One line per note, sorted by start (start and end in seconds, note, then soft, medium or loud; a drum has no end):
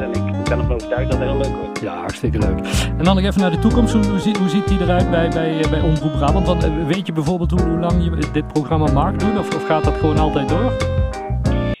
0.00 1.13 G3 medium
0.00 1.14 A#3 medium
0.00 1.11 D4 soft
0.00 0.33 D#4 medium
0.00 1.13 F4 medium
0.00 0.73 G4 medium
0.00 0.73 D5 medium
0.00 muted fingered electric bass stroke soft
0.15 0.40 G2 medium
0.15 cross-stick soft
0.15 closed hi-hat soft
0.33 0.68 D4 medium
0.46 0.72 D2 medium
0.46 cross-stick medium
0.46 closed hi-hat medium
0.64 kick medium
0.80 1.15 D#4 medium
0.80 closed hi-hat soft
0.97 1.09 B1 medium
1.10 1.50 A#1 medium
1.10 2.01 G#3 medium
1.10 2.01 C4 medium
1.10 2.02 D4 medium
1.10 2.02 F4 medium
1.10 1.77 G#4 medium
1.10 kick medium
1.10 closed hi-hat medium
1.44 closed hi-hat medium
1.62 muted fingered electric bass stroke soft
1.76 cross-stick medium
1.76 closed hi-hat medium
2.09 muted fingered electric bass stroke soft
2.09 closed hi-hat medium
2.27 2.38 D2 medium
2.40 2.55 D#2 medium
2.40 3.31 G3 medium
2.40 3.31 A#3 medium
2.40 3.32 C#4 medium
2.40 3.32 E4 medium
2.40 kick medium
2.40 closed hi-hat medium
2.73 2.99 A#1 medium
2.73 kick medium
2.73 cross-stick soft
2.73 closed hi-hat medium
3.05 3.31 C#2 medium
3.05 cross-stick medium
3.05 closed hi-hat medium
3.39 3.59 G#4 medium
3.39 closed hi-hat medium
3.56 3.67 A1 medium
3.56 3.92 G4 medium
3.69 4.09 G#1 medium
3.69 4.60 G3 medium
3.69 4.60 A#3 medium
3.69 4.61 C4 medium
3.69 3.78 D4 medium
3.69 kick medium
3.69 closed hi-hat medium
3.79 4.65 D#4 medium
3.91 4.24 A#4 medium
4.03 closed hi-hat medium
4.21 4.40 G#4 medium
4.21 muted fingered electric bass stroke soft
4.35 4.90 G4 medium
4.35 cross-stick medium
4.35 closed hi-hat medium
4.67 muted fingered electric bass stroke soft
4.67 kick medium
4.67 closed hi-hat medium
4.85 5.35 A#1 medium
4.85 5.53 F4 medium
4.98 5.89 G3 medium
4.98 5.89 A#3 medium
4.98 5.90 C4 soft
4.98 5.07 C#4 soft
4.98 kick medium
4.98 closed hi-hat medium
5.07 5.93 D4 medium
5.32 cross-stick soft
5.32 closed hi-hat soft
5.52 5.98 D4 medium
5.63 5.90 C2 medium
5.63 cross-stick medium
5.63 closed hi-hat medium
5.81 kick medium
5.96 closed hi-hat medium
6.01 6.29 D#4 medium
6.15 6.26 C#2 medium
6.27 6.67 C2 medium
6.27 7.18 G#3 medium
6.27 7.19 A#3 medium
6.27 7.19 D#4 medium
6.27 7.19 E4 medium
6.27 kick medium
6.27 closed hi-hat medium
6.31 6.90 G#4 medium
6.46 closed hi-hat soft
6.61 kick medium
6.61 closed hi-hat medium
6.80 muted fingered electric bass stroke soft
6.93 cross-stick medium
6.93 closed hi-hat medium
7.26 muted fingered electric bass stroke soft
7.26 closed hi-hat medium
7.44 7.55 C#2 medium
7.57 8.47 G#3 medium
7.57 8.47 A#3 medium
7.57 8.48 D#4 medium
7.57 8.49 F#4 medium
7.57 kick medium
7.57 closed hi-hat medium
7.76 muted fingered electric bass stroke soft
7.90 8.23 D#2 medium
7.90 kick medium
7.90 cross-stick soft
7.90 closed hi-hat medium
8.22 8.47 A#1 medium
8.22 cross-stick medium
8.22 closed hi-hat medium
8.56 closed hi-hat medium
8.72 8.84 F#1 medium
8.85 9.26 F1 medium
8.85 9.76 G#3 medium
8.85 9.77 C4 medium
8.85 9.77 D#4 medium
8.85 9.78 G4 medium
8.85 kick loud
8.85 closed hi-hat medium
9.18 9.32 G#3 medium
9.18 9.33 D#4 medium
9.18 9.33 G4 medium
9.18 10.19 G4 medium
9.18 closed hi-hat medium
9.38 muted fingered electric bass stroke soft
9.51 muted clean electric guitar stroke soft
9.51 cross-stick medium
9.51 closed hi-hat medium
9.83 9.94 G#3 soft
9.83 9.94 D#4 medium
9.83 9.95 G4 medium
9.83 muted fingered electric bass stroke soft
9.83 kick medium
9.83 closed hi-hat medium
10.01 10.13 G1 medium
10.01 muted clean electric guitar stroke soft
10.14 11.05 G#3 medium
10.14 11.06 C4 medium
10.14 11.06 D#4 medium
10.14 11.06 G5 medium
10.14 muted clean electric guitar stroke soft
10.14 kick medium
10.14 closed hi-hat medium
10.18 10.51 G#4 medium
10.33 muted clean electric guitar stroke soft
10.33 muted fingered electric bass stroke soft
10.47 10.73 G#1 medium
10.47 10.62 G#3 medium
10.47 10.62 D#4 medium
10.47 10.62 G4 medium
10.47 11.14 C5 medium
10.47 cross-stick soft
10.47 closed hi-hat medium
10.65 muted clean electric guitar stroke soft
10.80 11.05 F1 medium
10.80 muted clean electric guitar stroke soft
10.80 cross-stick medium
10.80 closed hi-hat medium
10.98 muted clean electric guitar stroke soft
10.98 kick medium
11.12 11.26 G#3 medium
11.12 11.26 D#4 medium
11.12 11.27 G4 medium
11.12 closed hi-hat medium
11.29 11.41 B1 medium
11.29 muted clean electric guitar stroke soft
11.44 11.74 A#1 loud
11.44 11.74 G#3 medium
11.44 11.74 C4 medium
11.44 11.74 D4 medium
11.44 11.74 F4 medium
11.44 11.74 D5 loud
11.44 kick loud
11.44 closed hi-hat medium